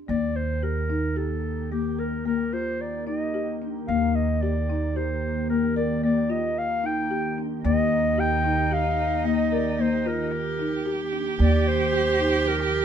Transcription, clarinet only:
0.09 D5
0.36 C5
0.63 A#4
1.17 A4
1.72 G4
1.99 A#4
2.27 A#4
2.53 C5
2.81 D5
3.07 D#5
3.88 F5
4.15 D#5
4.42 D5
4.96 C5
5.50 A#4
5.77 D5
6.04 D5
6.31 D#5
6.58 F5
6.86 G5
7.65 D#5
8.20 G5
8.73 F5
9.27 D#5
9.54 D5
9.81 C5
10.07 A#4
11.40 D5
11.68 C5
12.48 A#4

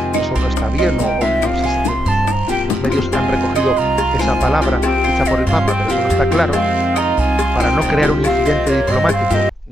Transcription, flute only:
Already playing: G#5
1.04 G5
1.22 E5
1.46 F5
1.66 G#5
1.88 C6
2.08 A5
2.32 A#5
2.51 G5
3.14 G#5
3.57 C6
3.78 A#5
4.21 G#5
4.84 G5
5.27 D#5
5.48 F5
5.70 G5
5.91 F5
6.55 F5
6.98 A#5
7.19 G#5
7.62 G5
8.25 F5
8.48 D#5
8.70 C#5
8.91 D#5
9.13 F5
9.34 D#5

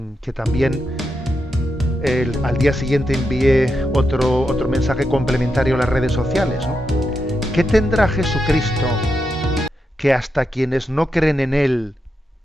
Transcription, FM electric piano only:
0.45 D#3 D#4 F4 F#4 A#4
2.33 C#3 C#4 F#4 G#4 C#5
3.67 C#4 F#4 G#4 C#5
4.47 B2 D#4 F#4 B4 C#5
6.09 A#4 D#5
6.23 C#5 F#5
6.36 C#5 F#5
6.49 D#5 G#5
6.62 F5 A#5
6.76 F#5 B5
6.88 G#2 D#4 F#4 G#4 B4
8.50 F#5
8.76 D#4 F#4 G#4 B4 G#5
9.02 D#3 D#4 F#4 A#4 F5
9.43 D#4 F4 F#4 A#4

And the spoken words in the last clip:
que también al día siguiente envié otro, otro mensaje complementario a las redes sociales. ¿no? ¿Qué tendrá Jesucristo que hasta quienes no creen en Él